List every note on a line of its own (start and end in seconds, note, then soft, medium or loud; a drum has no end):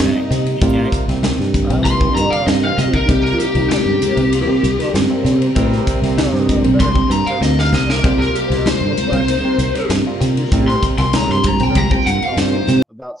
0.00 0.12 G2 medium
0.00 12.82 C3 medium
0.00 0.15 C4 medium
0.00 12.82 C4 medium
0.00 12.82 A#4 medium
0.00 0.58 D#5 medium
0.00 snare loud
0.00 hi-hat pedal medium
0.00 ride medium
0.00 high conga medium
0.15 0.57 C3 medium
0.15 0.57 G3 medium
0.15 0.58 A#3 medium
0.15 0.57 D#4 medium
0.31 0.54 C3 medium
0.31 0.46 C4 medium
0.31 snare soft
0.31 hi-hat pedal medium
0.31 ride medium
0.46 ride medium
0.61 0.85 A2 medium
0.61 1.04 C3 loud
0.61 1.04 G3 medium
0.61 0.77 C4 medium
0.61 1.04 F4 loud
0.61 1.04 A#4 loud
0.61 kick loud
0.61 hi-hat pedal medium
0.61 ride medium
0.61 muted conga soft
0.92 kick medium
0.92 hi-hat pedal medium
0.92 ride medium
1.08 1.32 C2 medium
1.08 1.79 C3 medium
1.08 1.79 G3 medium
1.08 1.79 A#3 medium
1.08 1.79 C4 medium
1.08 snare soft
1.08 ride medium
1.23 1.39 D#4 medium
1.23 snare loud
1.23 hi-hat pedal medium
1.23 ride medium
1.23 high conga medium
1.39 1.71 G2 medium
1.39 snare soft
1.54 kick medium
1.54 hi-hat pedal medium
1.54 ride medium
1.54 muted conga soft
1.54 high conga medium
1.70 2.05 C2 medium
1.70 1.86 C4 medium
1.70 ride medium
1.84 2.56 C3 medium
1.84 2.56 G3 medium
1.84 2.56 A#3 medium
1.84 2.56 F4 medium
1.84 2.15 C6 medium
1.84 kick medium
1.84 hi-hat pedal medium
1.84 ride medium
1.84 muted conga soft
1.84 high conga medium
1.84 low conga medium
2.01 2.17 C4 medium
2.01 kick medium
2.15 2.28 G2 medium
2.15 2.31 A#5 medium
2.15 hi-hat pedal medium
2.15 ride medium
2.15 muted conga soft
2.31 2.46 F5 medium
2.31 muted fingered electric bass stroke soft
2.31 ride medium
2.46 2.71 G2 medium
2.46 2.63 C4 medium
2.46 2.63 D#5 medium
2.46 snare loud
2.46 hi-hat pedal medium
2.46 ride medium
2.62 3.05 C3 medium
2.62 3.05 G3 medium
2.62 3.05 A#3 medium
2.62 3.05 C4 medium
2.62 2.78 F5 medium
2.78 2.90 C3 medium
2.78 2.93 C4 medium
2.78 2.93 D#5 medium
2.78 snare soft
2.78 hi-hat pedal medium
2.78 ride medium
2.78 high conga medium
2.94 3.09 A#4 medium
2.94 kick medium
2.94 ride medium
3.09 3.32 C2 medium
3.09 3.51 C3 medium
3.09 3.51 G3 medium
3.09 3.51 A#3 medium
3.09 3.24 C4 medium
3.09 3.51 D#4 loud
3.09 3.23 G4 medium
3.09 kick loud
3.09 hi-hat pedal medium
3.09 ride medium
3.09 muted conga soft
3.24 3.38 A#4 medium
3.24 snare soft
3.38 3.68 G4 medium
3.38 hi-hat pedal medium
3.38 ride medium
3.55 3.67 C2 medium
3.55 4.26 C3 medium
3.55 4.26 G3 medium
3.55 4.26 A#3 medium
3.55 4.26 D#4 medium
3.55 ride medium
3.69 3.86 D#4 medium
3.69 4.90 G4 medium
3.69 snare loud
3.69 hi-hat pedal medium
3.69 ride medium
3.69 high conga medium
3.86 3.98 G2 medium
4.02 hi-hat pedal medium
4.02 ride medium
4.02 muted conga soft
4.02 high conga medium
4.17 4.41 C2 medium
4.17 4.33 C4 medium
4.17 ride medium
4.32 5.04 C3 medium
4.32 5.04 G3 medium
4.32 5.04 A#3 medium
4.32 5.04 F4 medium
4.32 hi-hat pedal medium
4.32 ride medium
4.32 muted conga soft
4.48 4.64 C4 medium
4.48 muted fingered electric bass stroke soft
4.63 4.75 C2 medium
4.63 hi-hat pedal medium
4.63 ride medium
4.63 muted conga soft
4.80 snare soft
4.80 ride medium
4.94 5.06 G2 medium
4.94 5.10 C4 medium
4.94 snare loud
4.94 hi-hat pedal medium
4.94 ride medium
4.94 high conga medium
5.10 5.52 C3 medium
5.10 5.52 G3 medium
5.10 5.52 A#3 medium
5.10 5.52 C4 medium
5.25 5.49 C3 medium
5.25 5.41 C4 medium
5.25 snare soft
5.25 hi-hat pedal medium
5.25 ride medium
5.42 ride medium
5.55 5.80 A2 medium
5.55 5.99 C3 loud
5.55 5.99 G3 loud
5.55 5.71 C4 medium
5.55 5.99 C4 loud
5.55 5.99 A#4 loud
5.55 kick loud
5.55 hi-hat pedal medium
5.55 ride medium
5.73 snare soft
5.87 kick medium
5.87 hi-hat pedal medium
5.87 ride medium
6.02 6.26 C2 medium
6.02 6.74 C3 medium
6.02 6.74 G3 medium
6.02 6.74 A#3 medium
6.02 6.74 C4 medium
6.02 snare soft
6.02 ride medium
6.18 6.34 D#4 medium
6.18 snare loud
6.18 hi-hat pedal medium
6.18 ride medium
6.18 high conga medium
6.18 low conga medium
6.33 6.66 G2 medium
6.33 snare soft
6.49 kick medium
6.49 hi-hat pedal medium
6.49 ride medium
6.49 muted conga soft
6.49 high conga medium
6.64 7.00 C2 medium
6.64 6.80 C4 medium
6.64 ride medium
6.80 7.51 C3 medium
6.80 7.51 G3 medium
6.80 7.51 A#3 medium
6.80 7.51 D4 medium
6.80 7.11 C6 medium
6.80 kick medium
6.80 hi-hat pedal medium
6.80 ride medium
6.80 muted conga soft
6.80 high conga medium
6.80 low conga medium
6.95 7.11 C4 medium
6.95 kick medium
7.10 7.22 G2 medium
7.10 7.27 A#5 medium
7.10 hi-hat pedal medium
7.10 ride medium
7.10 muted conga soft
7.26 7.42 F5 medium
7.26 muted fingered electric bass stroke soft
7.26 ride medium
7.41 7.69 D2 medium
7.41 7.57 C4 medium
7.41 7.59 D#5 medium
7.41 snare medium
7.41 hi-hat pedal medium
7.59 8.01 C3 medium
7.59 8.01 G3 medium
7.59 8.01 A#3 medium
7.59 8.01 D#4 medium
7.59 7.74 F5 medium
7.59 snare medium
7.72 8.01 C2 medium
7.72 7.89 C4 medium
7.72 7.89 D#5 medium
7.72 snare medium
7.72 hi-hat pedal medium
7.72 high conga medium
7.90 8.04 A#4 medium
7.90 snare medium
8.03 8.28 C2 medium
8.03 8.47 C3 medium
8.03 8.47 G3 medium
8.03 8.47 A#3 medium
8.03 8.19 C4 medium
8.03 8.47 F4 medium
8.03 8.19 G4 medium
8.03 kick loud
8.03 hi-hat pedal medium
8.03 ride medium
8.03 muted conga soft
8.20 8.35 A#4 medium
8.20 snare soft
8.35 8.65 G4 medium
8.35 hi-hat pedal medium
8.35 ride medium
8.50 8.62 C2 medium
8.50 9.22 C3 medium
8.50 9.22 G3 medium
8.50 9.22 A#3 medium
8.50 9.22 F4 medium
8.50 snare soft
8.50 ride medium
8.66 8.82 D#4 medium
8.66 9.87 C5 medium
8.66 snare loud
8.66 hi-hat pedal medium
8.66 ride medium
8.66 high conga medium
8.81 8.93 G2 medium
8.97 hi-hat pedal medium
8.97 ride medium
8.97 muted conga soft
8.97 high conga medium
9.12 9.36 C2 medium
9.12 9.29 C4 medium
9.12 ride medium
9.28 9.99 C3 medium
9.28 9.99 G3 medium
9.28 9.99 A#3 medium
9.28 9.99 D#4 medium
9.28 hi-hat pedal medium
9.28 ride medium
9.28 muted conga soft
9.43 9.60 C4 medium
9.43 muted fingered electric bass stroke soft
9.58 9.71 C2 medium
9.58 hi-hat pedal medium
9.58 ride medium
9.58 muted conga soft
9.75 snare soft
9.75 ride medium
9.89 10.02 G2 medium
9.89 10.05 C4 medium
9.89 snare loud
9.89 hi-hat pedal medium
9.89 ride medium
9.89 high conga medium
10.07 10.48 C3 medium
10.07 10.49 G3 medium
10.07 10.48 A#3 medium
10.07 10.49 F4 medium
10.21 10.45 C3 medium
10.21 10.36 C4 medium
10.21 snare soft
10.21 hi-hat pedal medium
10.21 ride medium
10.37 ride medium
10.52 10.76 A2 medium
10.52 10.95 C3 medium
10.52 10.95 G3 medium
10.52 10.68 C4 medium
10.52 10.95 C4 loud
10.52 10.95 A#4 medium
10.52 kick loud
10.52 hi-hat pedal medium
10.52 ride medium
10.52 muted conga soft
10.68 10.83 C6 medium
10.68 snare soft
10.83 kick medium
10.83 hi-hat pedal medium
10.83 ride medium
10.98 11.22 C2 medium
10.98 11.69 C3 medium
10.98 11.69 G3 medium
10.98 11.69 A#3 medium
10.98 11.69 F4 medium
10.98 11.15 C6 medium
10.98 snare soft
10.98 ride medium
11.13 11.29 D#4 medium
11.13 11.30 A#5 medium
11.13 snare loud
11.13 hi-hat pedal medium
11.13 ride medium
11.13 high conga medium
11.29 11.62 G2 medium
11.29 11.46 C6 medium
11.29 snare soft
11.43 kick medium
11.43 hi-hat pedal medium
11.43 ride medium
11.43 muted conga soft
11.43 high conga medium
11.47 11.63 A#5 medium
11.60 11.96 C2 medium
11.60 11.76 C4 medium
11.60 11.77 G5 medium
11.60 ride medium
11.75 12.46 C3 medium
11.75 12.46 G3 medium
11.75 12.46 A#3 medium
11.75 12.46 F4 medium
11.75 11.91 A#5 medium
11.75 kick medium
11.75 hi-hat pedal medium
11.75 ride medium
11.75 muted conga soft
11.75 high conga medium
11.75 low conga medium
11.91 12.07 C4 medium
11.91 12.06 G5 medium
11.91 kick medium
12.06 12.19 G2 medium
12.06 12.23 F#5 medium
12.06 hi-hat pedal medium
12.06 ride medium
12.22 12.38 F5 medium
12.22 muted fingered electric bass stroke soft
12.22 ride medium
12.37 12.61 G2 loud
12.37 12.54 C4 medium
12.37 12.82 C5 loud
12.37 snare loud
12.37 hi-hat pedal medium
12.37 ride medium
12.53 12.82 C3 medium
12.53 12.82 G3 medium
12.53 12.82 A#3 medium
12.53 12.82 D#4 medium
12.68 12.80 C3 medium
12.68 12.82 C4 medium
12.68 snare soft
12.68 hi-hat pedal medium
12.68 ride medium
12.68 high conga medium